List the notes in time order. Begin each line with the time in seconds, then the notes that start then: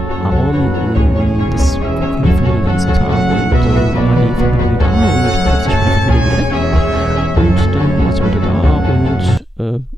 Already playing: F#3 C#4 F#4 A4 F#5
0.09 F#1 F#2 F#4 A4 C#5
0.31 F#4 A4 C#5, taiko
0.53 F#1 F#2 F#4 A4 B4 C#5
0.74 F#4 A4 C#5
0.94 E1 E2 G#3 C#4 E4 G#4 C#5 G#5, taiko
1.16 C#4 G#4 C#5
1.38 E1 E2 C#4 G#4 C#5
1.59 C#4 G#4 C#5, taiko
1.81 E1 E2 C#4 G#4 C#5 E5
2.01 C#4 G#4 C#5
2.23 F#1 F#2 A3 C#4 F#4 A4 C#5 F#5, taiko
2.43 C#4 F#4 A4
2.66 F#1 F#2 C#4 F#4 A4 F#5
2.87 C#4 F#4 A4, taiko
3.08 F#1 F#2 C#4 F#4 A4 F#5
3.29 C#4 F#4 A4
3.50 B1 B2 F#3 B3 F#4 B4 E5, taiko
3.72 B3 F#4 B4
3.93 B1 B2 B3 F#4 B4 D5
4.15 B3 F#4 B4, taiko mid
4.36 B1 B2 B3 F#4 B4, taiko high
4.59 B3 F#4 B4, taiko low
4.80 F#1 F#2 A3 C#4 F#4 A4 C#5 F#5, taiko
5.01 C#4 F#4 A4
5.24 F#1 F#2 C#4 F#4 A4
5.45 C#4 F#4 A4, taiko
5.65 F#1 F#2 C#4 F#4 A4 A5
5.85 C#4 F#4
5.90 A4
6.08 E1 E2 G#3 C#4 G#4 G#5, taiko
6.29 C#4 G#4
6.50 E1 E2 C#4 G#4 E5
6.72 C#4 G#4, taiko
6.93 E1 E2 C#4 G#4
7.15 C#4 G#4
7.35 F#1 F#2 A3 C#4 F#4 A4, taiko
7.57 C#4 F#4 A4
7.77 F#1 F#2 C#4 F#4 A4 C#5
7.99 C#4 F#4 A4, taiko
8.20 F#1 F#2 C#4 F#4 A4 B4
8.36 A4
8.42 C#4 F#4 A4, taiko mid
8.50 C#5
8.63 F#1 F#2 C#4 F#4 A4 F#5, taiko
8.72 F#2
8.79 F#2
8.84 F#2 C#4 F#4 A4
8.95 F#2
9.03 F#2 C#4 F#4 A4
9.07 F#1 F#2
9.18 F#2
9.25 F#2 C#4 F#4 A4, taiko low-mid
9.32 F#2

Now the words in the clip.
aber mm, das lief über den ganzen Tag und dann war mal die Verbindung da und plötzlich war die Verbindung wieder weg und dann war sie wieder da und äh,